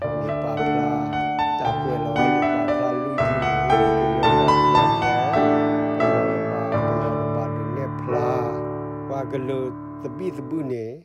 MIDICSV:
0, 0, Header, 1, 2, 480
1, 0, Start_track
1, 0, Key_signature, 2, "major"
1, 0, Tempo, 558659
1, 31, Time_signature, 3, 2, 24, 8
1, 993, Tempo, 511509
1, 3393, Tempo, 526778
1, 4353, Tempo, 583090
1, 4833, Tempo, 679502
1, 8626, End_track
2, 0, Start_track
2, 0, Title_t, "Grand piano"
2, 0, Program_c, 0, 0
2, 14, Note_on_c, 0, 74, 59
2, 38, Note_on_c, 0, 38, 40
2, 193, Control_c, 0, 64, 127
2, 246, Note_on_c, 0, 76, 56
2, 255, Note_off_c, 0, 74, 0
2, 491, Note_on_c, 0, 78, 71
2, 500, Note_off_c, 0, 38, 0
2, 501, Note_off_c, 0, 76, 0
2, 507, Note_on_c, 0, 57, 39
2, 513, Note_on_c, 0, 62, 40
2, 514, Note_on_c, 0, 69, 42
2, 956, Note_off_c, 0, 78, 0
2, 969, Note_on_c, 0, 78, 67
2, 1007, Control_c, 0, 64, 0
2, 1210, Note_on_c, 0, 81, 72
2, 1228, Note_off_c, 0, 78, 0
2, 1440, Note_off_c, 0, 57, 0
2, 1443, Note_off_c, 0, 62, 0
2, 1444, Note_off_c, 0, 69, 0
2, 1455, Note_on_c, 0, 79, 74
2, 1464, Note_off_c, 0, 81, 0
2, 1474, Note_on_c, 0, 38, 45
2, 1650, Control_c, 0, 64, 127
2, 1934, Note_on_c, 0, 78, 80
2, 1946, Note_off_c, 0, 38, 0
2, 1951, Note_off_c, 0, 79, 0
2, 1952, Note_on_c, 0, 59, 47
2, 1959, Note_on_c, 0, 62, 46
2, 1966, Note_on_c, 0, 67, 50
2, 1978, Control_c, 0, 64, 0
2, 2182, Note_on_c, 0, 76, 78
2, 2200, Note_off_c, 0, 78, 0
2, 2425, Note_on_c, 0, 74, 76
2, 2439, Note_off_c, 0, 76, 0
2, 2867, Note_off_c, 0, 59, 0
2, 2870, Note_off_c, 0, 62, 0
2, 2873, Note_off_c, 0, 67, 0
2, 2893, Note_on_c, 0, 76, 85
2, 2895, Note_off_c, 0, 74, 0
2, 2912, Note_on_c, 0, 37, 60
2, 3071, Control_c, 0, 64, 127
2, 3120, Note_on_c, 0, 78, 83
2, 3133, Note_off_c, 0, 76, 0
2, 3378, Note_on_c, 0, 79, 96
2, 3379, Note_off_c, 0, 37, 0
2, 3381, Note_off_c, 0, 78, 0
2, 3397, Note_on_c, 0, 57, 54
2, 3400, Note_on_c, 0, 64, 55
2, 3404, Note_on_c, 0, 69, 62
2, 3839, Note_off_c, 0, 57, 0
2, 3841, Note_off_c, 0, 64, 0
2, 3843, Note_off_c, 0, 69, 0
2, 3863, Note_on_c, 0, 81, 93
2, 3866, Note_off_c, 0, 79, 0
2, 3879, Note_on_c, 0, 38, 59
2, 3882, Note_on_c, 0, 57, 46
2, 3887, Control_c, 0, 64, 0
2, 3888, Note_on_c, 0, 62, 46
2, 3898, Note_on_c, 0, 66, 44
2, 4032, Control_c, 0, 64, 127
2, 4093, Note_on_c, 0, 83, 96
2, 4106, Note_off_c, 0, 81, 0
2, 4321, Note_off_c, 0, 57, 0
2, 4324, Note_off_c, 0, 62, 0
2, 4329, Note_off_c, 0, 66, 0
2, 4337, Note_on_c, 0, 81, 95
2, 4342, Note_off_c, 0, 38, 0
2, 4344, Note_off_c, 0, 83, 0
2, 4358, Note_on_c, 0, 33, 62
2, 4360, Control_c, 0, 64, 0
2, 4509, Control_c, 0, 64, 127
2, 4561, Note_on_c, 0, 78, 88
2, 4574, Note_off_c, 0, 81, 0
2, 4820, Note_on_c, 0, 76, 78
2, 4821, Note_off_c, 0, 33, 0
2, 4823, Note_off_c, 0, 78, 0
2, 4838, Note_on_c, 0, 57, 54
2, 4839, Note_on_c, 0, 62, 55
2, 4841, Note_on_c, 0, 67, 61
2, 5281, Note_off_c, 0, 57, 0
2, 5281, Note_off_c, 0, 62, 0
2, 5282, Note_off_c, 0, 67, 0
2, 5282, Note_off_c, 0, 76, 0
2, 5293, Note_on_c, 0, 76, 80
2, 5304, Note_on_c, 0, 57, 42
2, 5306, Note_on_c, 0, 33, 56
2, 5310, Note_on_c, 0, 61, 41
2, 5313, Note_on_c, 0, 67, 40
2, 5314, Control_c, 0, 64, 0
2, 5476, Control_c, 0, 64, 127
2, 5775, Note_off_c, 0, 57, 0
2, 5778, Note_off_c, 0, 61, 0
2, 5779, Note_off_c, 0, 67, 0
2, 5789, Note_off_c, 0, 33, 0
2, 5797, Note_off_c, 0, 76, 0
2, 5801, Note_on_c, 0, 74, 65
2, 5815, Note_on_c, 0, 45, 52
2, 5816, Control_c, 0, 64, 0
2, 5817, Note_on_c, 0, 38, 48
2, 5990, Control_c, 0, 64, 127
2, 6765, Note_on_c, 0, 66, 40
2, 6778, Note_on_c, 0, 69, 43
2, 6783, Note_off_c, 0, 74, 0
2, 6794, Note_on_c, 0, 74, 44
2, 8626, Note_off_c, 0, 38, 0
2, 8626, Note_off_c, 0, 45, 0
2, 8626, Note_off_c, 0, 66, 0
2, 8626, Note_off_c, 0, 69, 0
2, 8626, Note_off_c, 0, 74, 0
2, 8626, End_track
0, 0, End_of_file